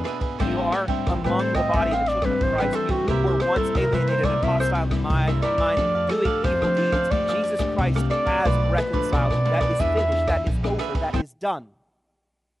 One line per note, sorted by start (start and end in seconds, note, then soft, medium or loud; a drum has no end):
0.00 0.37 B2 medium
0.00 0.35 B3 medium
0.00 0.36 D4 medium
0.00 0.20 D4 medium
0.00 0.36 G#4 medium
0.04 0.20 G#4 medium
0.04 0.19 B4 medium
0.04 0.18 E5 medium
0.04 cross-stick medium
0.04 ride soft
0.20 0.38 G#4 soft
0.20 0.37 B4 soft
0.20 0.37 E5 soft
0.20 kick medium
0.20 ride soft
0.39 0.68 A1 medium
0.39 1.03 A2 medium
0.39 0.71 G3 medium
0.39 0.72 C4 medium
0.39 0.72 D4 medium
0.39 0.55 A4 medium
0.39 0.55 C5 medium
0.39 0.55 E5 medium
0.39 0.55 G5 medium
0.39 kick medium
0.39 cross-stick medium
0.39 crash medium
0.57 0.72 C5 soft
0.57 0.72 E5 soft
0.57 0.72 G5 soft
0.72 muted cavaquinho stroke soft
0.72 cross-stick medium
0.72 ride soft
0.88 1.17 G3 medium
0.88 1.17 C4 medium
0.88 1.18 D4 medium
0.88 1.22 C5 medium
0.88 1.22 E5 medium
0.88 1.22 G5 medium
0.88 kick medium
0.88 ride soft
1.07 1.21 A1 medium
1.07 1.71 E3 medium
1.07 kick medium
1.07 cross-stick medium
1.07 ride soft
1.24 1.67 A2 medium
1.24 1.70 G3 medium
1.24 1.70 C4 medium
1.24 1.70 D4 medium
1.24 1.41 B4 medium
1.24 1.39 C5 soft
1.24 1.40 E5 soft
1.24 1.39 G5 soft
1.24 cross-stick medium
1.39 1.56 A4 soft
1.39 1.57 C5 medium
1.39 1.56 C5 soft
1.39 1.56 E5 soft
1.39 1.55 G5 medium
1.39 ride soft
1.55 1.73 C5 soft
1.55 1.78 D#5 medium
1.55 1.73 E5 medium
1.55 1.72 G5 medium
1.55 kick medium
1.55 cross-stick medium
1.55 ride soft
1.74 2.31 A1 loud
1.74 2.39 A2 medium
1.74 2.20 G3 medium
1.74 2.20 C4 medium
1.74 2.20 D4 medium
1.74 1.90 A4 medium
1.74 1.90 C5 medium
1.74 1.90 E5 medium
1.74 1.94 E5 medium
1.74 1.90 G5 medium
1.74 kick medium
1.74 ride soft
1.91 2.06 C5 soft
1.91 2.06 E5 soft
1.91 2.09 F5 medium
1.91 2.07 G5 medium
1.91 cross-stick medium
2.06 2.26 D5 medium
2.06 muted cavaquinho stroke soft
2.06 ride soft
2.22 2.52 G3 medium
2.22 2.53 C4 medium
2.22 2.53 D4 medium
2.22 2.44 B4 medium
2.22 kick medium
2.22 cross-stick medium
2.22 ride soft
2.41 2.70 A1 medium
2.41 3.06 E3 medium
2.41 2.61 C5 medium
2.41 kick medium
2.41 ride soft
2.58 3.04 G3 medium
2.58 3.04 C4 medium
2.58 3.04 D4 medium
2.58 2.77 B4 medium
2.58 2.74 C5 soft
2.58 2.74 E5 soft
2.58 2.74 G5 medium
2.58 cross-stick medium
2.73 2.90 A4 medium
2.73 2.92 A4 medium
2.73 2.90 C5 medium
2.73 2.90 E5 medium
2.73 2.89 G5 medium
2.73 cross-stick medium
2.73 ride soft
2.89 3.10 F#4 medium
2.89 3.07 C5 soft
2.89 3.07 E5 soft
2.89 3.06 G5 soft
2.89 kick medium
2.89 ride soft
3.08 3.37 C2 medium
3.08 3.73 C3 medium
3.08 3.40 G3 medium
3.08 3.40 A#3 medium
3.08 3.24 E4 medium
3.08 3.41 E4 medium
3.08 3.43 G4 medium
3.08 3.24 A#4 medium
3.08 3.25 C5 medium
3.08 3.25 E5 medium
3.08 kick medium
3.08 cross-stick medium
3.08 ride soft
3.26 3.41 A#4 soft
3.26 3.41 C5 soft
3.26 3.41 E5 medium
3.40 3.58 C5 medium
3.40 muted cavaquinho stroke soft
3.40 cross-stick medium
3.40 ride soft
3.56 3.86 G3 medium
3.56 3.86 A#3 medium
3.56 3.86 E4 medium
3.56 3.79 A4 medium
3.56 3.91 A#4 medium
3.56 3.91 C5 medium
3.56 3.90 E5 medium
3.56 kick medium
3.56 ride soft
3.75 3.90 C2 medium
3.75 4.40 G2 medium
3.75 3.96 A#4 medium
3.75 kick medium
3.75 cross-stick medium
3.75 ride soft
3.92 4.35 C3 medium
3.92 4.21 G3 medium
3.92 4.21 A#3 medium
3.92 4.21 E4 medium
3.92 4.08 A#4 soft
3.92 4.10 B4 medium
3.92 4.09 C5 soft
3.92 4.09 E5 soft
3.92 cross-stick medium
4.08 4.24 E4 soft
4.08 4.25 A#4 soft
4.08 4.26 C5 medium
4.08 4.24 C5 soft
4.08 4.23 E5 medium
4.08 ride soft
4.23 4.36 G3 medium
4.23 4.36 A#3 medium
4.23 4.37 E4 medium
4.23 4.41 A#4 soft
4.23 4.41 C5 medium
4.23 4.45 D5 medium
4.23 4.41 E5 medium
4.23 kick medium
4.23 cross-stick medium
4.23 ride soft
4.42 5.00 C2 loud
4.42 5.06 C3 medium
4.42 4.87 G3 medium
4.42 4.88 A#3 medium
4.42 4.88 E4 medium
4.42 4.59 E4 medium
4.42 4.59 A#4 medium
4.42 4.59 C5 medium
4.42 4.59 E5 medium
4.42 kick medium
4.42 ride soft
4.60 4.75 A#4 soft
4.60 4.70 C5 medium
4.60 4.76 C5 soft
4.60 4.76 E5 soft
4.60 cross-stick medium
4.75 muted cavaquinho stroke soft
4.75 ride soft
4.91 5.20 G3 medium
4.91 5.21 A#3 medium
4.91 5.21 E4 medium
4.91 kick medium
4.91 cross-stick medium
4.91 ride soft
5.10 5.38 C2 loud
5.10 5.74 G2 medium
5.10 kick medium
5.10 ride medium
5.28 5.72 G3 medium
5.28 5.73 A#3 medium
5.28 5.73 E4 medium
5.28 5.41 A#4 soft
5.28 5.42 C5 soft
5.28 5.42 E5 soft
5.28 cross-stick medium
5.42 5.58 E4 medium
5.42 5.58 A#4 medium
5.42 5.58 C5 medium
5.42 6.12 D5 medium
5.42 5.57 E5 medium
5.42 cross-stick medium
5.42 ride soft
5.58 5.76 A#4 soft
5.58 5.75 C5 soft
5.58 5.75 E5 medium
5.58 kick medium
5.58 ride medium
5.77 6.06 F2 medium
5.77 6.41 F3 medium
5.77 6.09 A3 medium
5.77 5.93 D4 medium
5.77 6.09 D4 medium
5.77 6.09 G4 medium
5.77 5.93 A4 medium
5.77 5.93 D5 medium
5.77 5.93 F5 medium
5.77 kick medium
5.77 cross-stick medium
5.77 ride soft
5.95 6.08 A4 soft
5.95 6.08 D5 soft
5.95 6.09 F5 soft
6.09 6.46 A4 medium
6.09 muted cavaquinho stroke soft
6.09 cross-stick medium
6.09 ride medium
6.25 6.55 A3 medium
6.25 6.55 D4 medium
6.25 6.55 G4 medium
6.25 6.59 A4 medium
6.25 6.59 D5 medium
6.25 6.58 F5 medium
6.25 kick medium
6.25 ride medium
6.44 6.59 F2 medium
6.44 7.08 C3 medium
6.44 7.12 C5 medium
6.44 kick medium
6.44 cross-stick medium
6.44 ride medium
6.61 7.04 F3 medium
6.61 7.07 A3 medium
6.61 7.07 D4 medium
6.61 7.07 G4 medium
6.61 6.76 A4 soft
6.61 6.76 D5 soft
6.61 6.77 F5 soft
6.61 cross-stick medium
6.76 6.92 D4 medium
6.76 6.93 A4 soft
6.76 6.92 D5 medium
6.76 6.91 F5 medium
6.76 ride medium
6.92 7.10 A4 medium
6.92 7.09 D5 medium
6.92 7.09 F5 medium
6.92 kick medium
6.92 cross-stick medium
6.92 ride soft
7.11 7.68 F2 medium
7.11 7.75 F3 medium
7.11 7.56 A3 medium
7.11 7.26 D4 medium
7.11 7.56 D4 medium
7.11 7.56 G4 medium
7.11 7.27 A4 medium
7.11 7.78 D5 medium
7.11 7.27 D5 medium
7.11 7.27 F5 medium
7.11 kick medium
7.11 ride medium
7.28 7.42 A4 soft
7.28 7.43 D5 soft
7.28 7.42 F5 soft
7.28 cross-stick medium
7.43 muted cavaquinho stroke soft
7.43 ride soft
7.59 7.89 A3 medium
7.59 7.89 D4 medium
7.59 7.89 G4 medium
7.59 kick medium
7.59 cross-stick medium
7.59 ride soft
7.78 8.07 C2 medium
7.78 8.42 C3 medium
7.78 kick medium
7.78 ride medium
7.95 8.40 A3 medium
7.95 8.40 D4 medium
7.95 8.40 G4 medium
7.95 8.09 A4 soft
7.95 8.10 D5 soft
7.95 8.10 F5 soft
7.95 cross-stick medium
8.10 8.26 D4 medium
8.10 8.26 A4 medium
8.10 8.25 D5 medium
8.10 8.74 D5 medium
8.10 8.24 F5 medium
8.10 cross-stick medium
8.10 ride soft
8.25 8.43 A4 soft
8.25 8.43 D5 soft
8.25 8.42 F5 soft
8.25 kick medium
8.25 ride soft
8.45 8.74 B1 medium
8.45 9.09 B2 medium
8.45 8.90 F3 medium
8.45 8.90 A3 medium
8.45 8.90 D4 medium
8.45 8.60 F4 medium
8.45 8.61 A4 medium
8.45 8.61 B4 medium
8.45 8.61 D5 medium
8.45 kick medium
8.45 cross-stick medium
8.45 ride soft
8.62 8.76 A4 soft
8.62 8.77 B4 soft
8.62 8.77 D5 soft
8.77 9.14 B4 medium
8.77 muted cavaquinho stroke soft
8.77 cross-stick medium
8.77 ride soft
8.93 9.39 F3 medium
8.93 9.39 A3 medium
8.93 9.39 D4 medium
8.93 9.27 A4 medium
8.93 9.27 B4 medium
8.93 9.27 D5 medium
8.93 kick medium
8.93 ride soft
9.11 9.27 B1 medium
9.11 9.76 B2 medium
9.11 9.81 D5 medium
9.11 kick medium
9.11 cross-stick medium
9.11 ride soft
9.30 9.72 B2 medium
9.30 9.44 A4 soft
9.30 9.45 B4 soft
9.30 9.45 D5 soft
9.30 cross-stick medium
9.45 9.74 F3 medium
9.45 9.74 A3 medium
9.45 9.74 D4 medium
9.45 9.61 F4 soft
9.45 9.60 A4 medium
9.45 9.60 B4 soft
9.45 9.59 D5 medium
9.45 ride soft
9.60 9.78 A4 medium
9.60 9.77 B4 medium
9.60 9.77 D5 medium
9.60 kick medium
9.60 cross-stick medium
9.60 ride soft
9.79 10.37 E2 medium
9.79 10.43 E3 medium
9.79 9.99 B3 medium
9.79 9.94 D4 medium
9.79 9.99 D4 medium
9.79 9.95 G#4 medium
9.79 10.00 G#4 medium
9.79 9.95 B4 medium
9.79 10.47 E5 medium
9.79 9.95 E5 medium
9.79 kick medium
9.79 ride soft
9.97 10.10 G#4 soft
9.97 10.11 B4 soft
9.97 10.11 E5 soft
9.97 cross-stick medium
10.12 10.57 B3 soft
10.12 10.58 D4 medium
10.12 10.58 G#4 medium
10.12 muted cavaquinho stroke soft
10.12 ride soft
10.28 kick medium
10.28 cross-stick medium
10.28 ride soft
10.47 10.75 A#1 loud
10.47 kick medium
10.47 ride medium
10.63 11.08 B3 medium
10.63 11.08 D4 medium
10.63 11.09 G#4 medium
10.63 10.78 G#4 soft
10.63 10.78 B4 soft
10.63 10.79 E5 soft
10.63 cross-stick medium
10.79 10.95 D4 medium
10.79 10.95 G#4 medium
10.79 10.94 B4 medium
10.79 10.94 E5 medium
10.79 cross-stick medium
10.79 ride soft
10.95 11.12 G#4 soft
10.95 11.11 B4 soft
10.95 11.11 E5 soft
10.95 kick medium
10.95 ride medium
11.13 11.22 A1 medium
11.13 11.22 A2 medium
11.13 11.22 G3 medium
11.13 11.22 C4 medium
11.13 11.22 E4 medium
11.13 11.22 A4 medium
11.13 11.22 C5 medium
11.13 11.22 E5 medium
11.13 11.22 G5 medium
11.13 kick medium
11.13 cross-stick medium
11.13 ride soft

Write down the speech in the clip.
and you are among the body and the children of Christ, you who were once alienated and hostile in mind, doing evil deeds, Jesus Christ has reconciled you. That is finished. That is over. That is done.